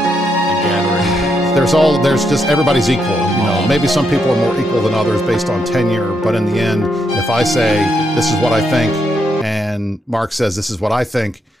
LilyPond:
<<
  \new Staff \with { instrumentName = "Violin section" } { \time 4/4 \key f \minor \tempo 4 = 102 bes''4 f''4 r2 | g''8 f''8 aes''8 g''8 f''8 ees''8 des''8 c''8~ | c''4. r2 r8 | g''8 f''8 aes''8 g''8 f''8 ees''8 des''8 c''8 | }
  \new Staff \with { instrumentName = "Upright piano" } { \clef bass \time 4/4 \key f \minor f8 r8 f8 f8 des'8 des'8 f'8 aes8 | r8 f8 f8 f8 r8 f8 g8 f'8 | r8 f8 f8 f8 r8 f8 g8 f'8 | r8 ees8 ees8 ees8 r8 ees8 g8 g'8 | }
>>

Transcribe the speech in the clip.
a gathering. there's all there's just everybody's equal. You know, maybe some people are more equal than others based on tenure, but in the end, if I say this is what I think, and Mark says this is what I think,